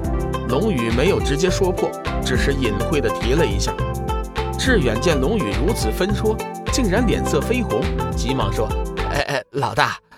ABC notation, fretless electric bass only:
X:1
M:4/4
L:1/16
Q:"Swing 16ths" 1/4=104
K:F
V:1 name="Fretless electric bass" clef=bass
C,,4- C,, z E,,3 z G,,,2 z2 C,,2 | F,,,4- F,,, z A,,,3 z C,,2 z2 C,,2 | F,,,4- F,,, z A,,,3 z C,,2 z2 G,,,2 | C,,4- C,, z E,,3 z G,,,2 z2 G,,,2 |]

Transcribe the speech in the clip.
龙宇没有直接说破，只是隐晦的提了一下。志远见龙宇如此分说。竟然脸色绯红，急忙说：“哎哎，老大，